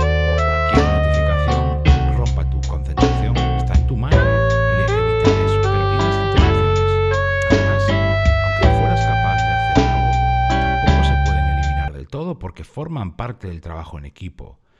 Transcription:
0.00 0.71 D#2 medium
0.00 4.08 F#4 soft
0.00 4.08 A4 soft
0.00 4.09 C5 soft
0.00 0.41 D5 medium
0.00 closed hi-hat soft
0.38 0.76 E5 medium
0.38 closed hi-hat medium
0.73 1.83 D2 medium
0.73 0.97 A3 soft
0.73 0.97 C4 soft
0.73 0.97 F#4 soft
0.73 snare medium
0.73 closed hi-hat medium
0.79 1.32 D#5 medium
1.14 closed hi-hat medium
1.32 1.57 D5 medium
1.48 1.72 A3 soft
1.48 1.72 C4 soft
1.48 1.71 F#4 soft
1.48 closed hi-hat medium
1.86 2.96 C2 medium
1.86 2.09 D#3 medium
1.86 2.09 A3 medium
1.86 2.10 C4 medium
1.86 2.10 F#4 medium
1.86 kick medium
1.86 closed hi-hat medium
1.90 snare soft
2.26 closed hi-hat medium
2.63 closed hi-hat medium
2.98 4.08 B1 medium
2.98 3.22 A3 soft
2.98 3.22 C4 soft
2.98 3.21 F#4 soft
2.98 closed hi-hat medium
3.02 snare loud
3.35 3.59 D#3 medium
3.35 3.59 A3 medium
3.35 3.59 C4 medium
3.35 3.60 F#4 medium
3.35 closed hi-hat medium
3.74 kick medium
3.74 closed hi-hat medium
4.11 5.21 A1 medium
4.11 4.34 A2 medium
4.11 4.35 G3 medium
4.11 4.35 C#4 medium
4.11 4.35 E4 medium
4.11 8.58 G4 soft
4.11 8.58 B4 soft
4.11 8.59 C#5 medium
4.11 kick medium
4.11 closed hi-hat medium
4.17 4.86 C#5 medium
4.50 closed hi-hat medium
4.88 5.67 A4 medium
4.88 closed hi-hat soft
5.24 6.33 G1 medium
5.24 5.48 G3 soft
5.24 5.48 C#4 soft
5.24 5.47 E4 soft
5.24 snare medium
5.24 closed hi-hat medium
5.63 6.39 G4 medium
5.63 closed hi-hat soft
5.99 6.23 G3 soft
5.99 6.22 C#4 soft
5.99 6.22 E4 medium
5.99 closed hi-hat soft
6.36 7.47 F#1 medium
6.36 6.59 A2 medium
6.36 6.60 G3 medium
6.36 6.60 C#4 medium
6.36 6.60 E4 medium
6.36 kick medium
6.36 snare soft
6.36 closed hi-hat medium
6.42 6.49 E4 medium
6.42 6.49 F#4 medium
6.42 7.16 A4 medium
6.76 closed hi-hat medium
7.13 7.88 C#5 medium
7.13 closed hi-hat medium
7.50 8.59 G1 medium
7.50 7.74 G3 soft
7.50 7.73 C#4 soft
7.50 7.73 E4 soft
7.50 snare loud
7.50 closed hi-hat medium
7.88 8.10 A2 soft
7.88 8.11 G3 medium
7.88 8.11 C#4 medium
7.88 8.11 E4 medium
7.88 8.69 E5 medium
7.88 closed hi-hat soft
8.25 kick medium
8.25 closed hi-hat medium
8.61 9.72 A1 medium
8.61 8.85 A2 medium
8.61 8.85 G3 medium
8.61 8.85 C#4 medium
8.61 8.86 E4 medium
8.61 11.88 G4 soft
8.61 11.88 B4 soft
8.61 11.88 C#5 soft
8.61 kick medium
8.61 closed hi-hat medium
8.67 11.88 G5 loud
9.01 closed hi-hat medium
9.38 closed hi-hat medium
9.75 10.85 B1 medium
9.75 9.99 G3 soft
9.75 9.98 C#4 soft
9.75 9.98 E4 soft
9.75 snare medium
9.75 closed hi-hat medium
10.13 closed hi-hat soft
10.50 10.74 G3 soft
10.50 10.73 C#4 medium
10.50 10.73 E4 medium
10.50 closed hi-hat medium
10.86 11.88 C#2 medium
10.86 11.10 A2 medium
10.86 11.10 G3 medium
10.86 11.10 C#4 medium
10.86 11.10 E4 medium
10.86 kick loud
10.86 snare soft
10.86 closed hi-hat medium
11.26 closed hi-hat medium
11.63 closed hi-hat medium

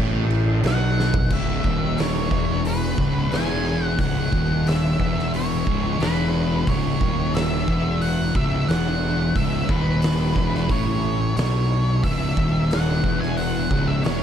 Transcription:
0.00 0.60 A1 medium
0.00 0.63 A2 loud
0.30 crash medium
0.63 1.27 B1 loud
0.63 1.30 B2 loud
0.63 snare loud
0.63 crash medium
0.67 1.33 F#5 medium
1.00 snare medium
1.14 floor tom loud
1.30 1.62 C#1 loud
1.30 1.63 C#2 loud
1.30 2.01 E5 loud
1.30 kick loud
1.30 crash loud
1.64 2.27 D#1 loud
1.64 2.31 D#2 loud
1.64 kick loud
1.98 2.62 C#5 medium
1.98 snare loud
1.98 open hi-hat medium
2.31 2.94 E1 loud
2.31 2.98 E2 medium
2.31 kick loud
2.65 3.35 B4 medium
2.65 open hi-hat medium
2.98 3.30 C#1 loud
2.98 3.31 C#2 loud
2.98 kick loud
3.31 3.95 E1 loud
3.31 3.98 E2 loud
3.31 3.85 G#5 loud
3.31 snare loud
3.31 open hi-hat medium
3.85 4.00 F#5 loud
3.99 4.30 C#1 medium
3.99 4.32 C#2 loud
3.99 4.69 F#5 loud
3.99 kick loud
3.99 open hi-hat medium
4.32 4.96 D#1 medium
4.32 4.99 D#2 loud
4.32 kick loud
4.67 5.30 E5 medium
4.67 snare loud
4.67 open hi-hat medium
4.99 5.63 E1 loud
4.99 5.66 E2 medium
4.99 kick loud
5.19 snare soft
5.34 6.04 C#5 medium
5.34 open hi-hat medium
5.66 5.98 C#1 loud
5.66 5.99 C#2 loud
5.66 kick loud
5.99 6.63 E1 medium
5.99 6.66 E2 loud
5.99 6.70 B4 loud
5.99 snare loud
5.99 open hi-hat soft
6.66 6.99 C#1 loud
6.66 6.99 C#2 loud
6.66 7.35 C#5 medium
6.66 kick loud
6.66 open hi-hat medium
7.00 7.64 D#1 loud
7.00 7.66 D#2 loud
7.00 kick loud
7.34 8.04 E5 medium
7.34 snare loud
7.34 open hi-hat medium
7.66 8.31 E1 medium
7.66 8.33 E2 medium
7.66 kick loud
8.01 8.33 F#5 loud
8.01 open hi-hat medium
8.35 8.66 C#1 loud
8.35 8.68 C#2 loud
8.35 8.70 E5 loud
8.35 kick loud
8.68 9.32 E1 medium
8.68 9.34 E2 loud
8.68 9.38 F#5 medium
8.68 snare loud
8.68 open hi-hat medium
9.35 9.67 C#1 medium
9.35 9.69 C#2 loud
9.35 9.70 E5 medium
9.35 kick loud
9.35 open hi-hat medium
9.69 10.32 D#1 medium
9.69 10.35 D#2 loud
9.69 10.73 B4 medium
9.69 kick loud
10.02 snare loud
10.02 open hi-hat medium
10.36 10.67 E1 loud
10.36 10.69 E2 medium
10.36 kick loud
10.55 snare soft
10.69 11.32 A1 medium
10.69 11.37 A2 loud
10.69 11.35 C#5 medium
10.69 kick loud
10.69 open hi-hat medium
11.37 12.00 B1 medium
11.37 12.02 B2 loud
11.37 12.04 C#5 medium
11.37 snare loud
11.37 open hi-hat medium
12.03 12.35 C#1 medium
12.03 12.36 C#2 loud
12.03 12.73 E5 medium
12.03 kick loud
12.03 open hi-hat medium
12.37 13.00 D#1 medium
12.37 13.03 D#2 loud
12.37 kick loud
12.71 13.18 F#5 medium
12.71 snare loud
12.71 open hi-hat medium
13.03 13.67 E1 loud
13.03 13.70 E2 medium
13.03 kick loud
13.21 13.37 G#5 medium
13.21 snare soft
13.37 13.89 F#5 medium
13.37 open hi-hat medium
13.71 14.02 C#1 loud
13.71 14.03 C#2 medium
13.71 kick loud
13.88 14.04 E5 medium
14.04 14.22 E1 medium
14.04 14.22 E2 loud
14.04 14.22 C#5 medium
14.04 snare loud
14.04 open hi-hat medium

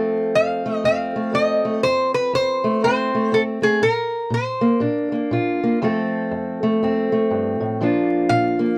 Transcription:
0.00 0.30 F2 medium
0.00 3.36 F3 medium
0.00 0.65 A3 medium
0.00 0.85 C4 medium
0.00 1.32 A4 medium
0.35 0.80 F2 medium
0.35 0.84 F5 medium
0.66 1.14 A3 medium
0.84 1.29 F2 medium
0.84 2.83 C4 medium
0.84 1.34 F5 medium
1.16 1.64 A3 medium
1.33 1.78 F2 medium
1.33 1.80 A4 medium
1.33 1.80 D#5 medium
1.65 1.81 A3 medium
1.83 2.29 F2 medium
1.83 2.11 C5 medium
2.14 2.32 B4 medium
2.33 2.78 F2 medium
2.33 2.83 C5 medium
2.64 3.13 A3 medium
2.84 3.29 F2 medium
2.84 3.32 C4 medium
2.84 3.34 C5 medium
3.15 3.61 A3 medium
3.32 3.78 F2 medium
3.32 3.82 C4 medium
3.32 3.42 A4 medium
3.62 3.79 A3 medium
3.62 3.83 G#4 medium
3.82 4.27 A#2 medium
3.82 4.33 A#4 medium
4.30 4.76 A#2 medium
4.30 4.79 C5 medium
4.61 5.11 A#3 medium
4.80 5.26 A#2 medium
4.80 5.78 D4 medium
5.12 5.61 A#3 medium
5.31 5.77 A#2 medium
5.31 5.84 F4 medium
5.64 5.79 A#3 medium
5.82 6.27 F2 medium
5.82 7.81 F3 medium
5.82 6.61 A3 medium
5.82 6.81 C4 medium
5.82 7.79 A4 medium
6.31 6.77 F2 medium
6.63 7.11 A3 medium
6.83 7.27 F2 medium
6.83 7.81 C4 medium
7.12 7.78 A3 medium
7.31 7.60 G2 medium
7.60 7.80 A2 medium
7.81 8.26 A#2 medium
7.81 8.77 F3 medium
7.81 8.59 A#3 soft
7.81 8.77 D4 medium
7.81 8.77 F4 medium
8.29 8.75 A#2 medium
8.29 8.77 F5 medium
8.59 8.77 A#3 medium

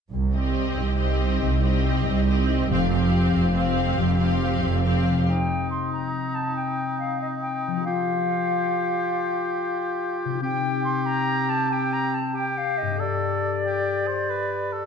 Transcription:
0.12 0.70 C2 soft
0.12 1.41 C3 soft
0.33 1.62 G3 soft
0.33 0.97 C4 soft
0.33 0.97 G4 soft
0.33 0.98 D#5 soft
0.56 1.83 C4 soft
0.77 1.34 C2 soft
0.77 1.19 D#4 soft
0.98 1.62 C4 soft
0.98 1.61 G4 soft
0.98 2.26 G4 soft
0.98 1.62 D#5 soft
1.20 2.05 D#4 soft
1.42 1.98 C2 soft
1.42 2.71 C3 soft
1.63 5.30 G3 soft
1.63 2.26 C4 soft
1.63 2.26 G4 soft
1.63 2.27 D#5 soft
1.84 2.90 C4 soft
2.06 2.62 C2 medium
2.06 2.62 C2 soft
2.06 2.48 D#4 soft
2.27 2.69 C4 soft
2.27 3.32 G4 soft
2.27 2.69 G4 soft
2.27 2.70 D#5 soft
2.49 2.71 D#4 soft
2.69 3.26 F1 medium
2.69 3.26 F2 medium
2.69 3.96 F3 soft
2.69 2.89 C4 soft
2.69 2.91 G4 soft
2.69 2.91 F5 soft
2.90 3.53 C4 soft
2.90 4.18 C4 soft
2.90 3.54 G4 soft
2.90 3.54 F5 soft
3.12 4.40 F4 soft
3.33 3.90 F1 medium
3.33 3.90 F2 medium
3.33 3.75 G4 soft
3.54 4.18 C4 soft
3.54 4.18 G4 soft
3.54 4.83 C5 soft
3.54 4.18 F5 soft
3.76 4.61 G4 soft
3.97 4.55 F1 soft
3.97 4.55 F2 medium
3.97 5.30 F3 soft
4.19 4.83 C4 soft
4.19 5.13 C4 soft
4.19 4.83 G4 soft
4.19 4.83 F5 soft
4.41 5.30 F4 soft
4.63 5.21 F1 soft
4.63 5.21 F2 soft
4.63 5.05 G4 soft
4.85 5.27 C4 soft
4.85 5.28 G4 soft
4.85 8.75 C5 soft
4.85 5.27 F5 soft
5.10 7.79 C3 soft
5.14 7.71 C4 soft
5.19 7.83 D#4 soft
5.23 7.80 G4 soft
5.23 5.68 G5 medium
5.28 7.88 C4 soft
5.28 7.82 D#4 soft
5.70 5.91 C6 soft
5.92 6.36 A#5 soft
6.34 6.55 A5 medium
6.56 6.99 G5 medium
6.99 7.20 F5 soft
7.21 7.27 D#5 medium
7.41 7.83 G5 medium
7.67 10.35 F3 soft
7.72 10.28 C4 soft
7.77 10.40 F4 soft
7.81 10.37 G4 soft
7.81 10.16 F5 medium
7.87 10.41 F4 soft
7.87 10.39 G4 soft
10.25 12.92 C3 soft
10.29 12.94 C4 soft
10.34 12.97 D#4 soft
10.38 12.83 C4 medium
10.38 14.28 G4 soft
10.43 11.67 G4 medium
10.43 10.82 G5 medium
10.84 11.07 C6 medium
11.05 11.50 A#5 medium
11.49 11.74 A5 medium
11.71 12.17 G4 medium
11.71 11.94 G5 medium
11.92 12.15 A#5 medium
12.14 12.36 A5 medium
12.34 13.01 G4 medium
12.34 12.59 G5 medium
12.57 12.79 F5 medium
12.77 12.99 D#5 medium
12.82 14.86 G2 soft
12.87 14.86 B3 soft
12.91 14.86 D4 soft
12.95 14.86 A4 soft
13.00 14.86 G4 soft
13.00 13.60 A4 soft
13.00 14.86 D5 medium
13.65 14.09 G4 soft
14.08 14.31 C5 soft
14.30 14.75 B4 soft
14.73 14.86 A4 soft

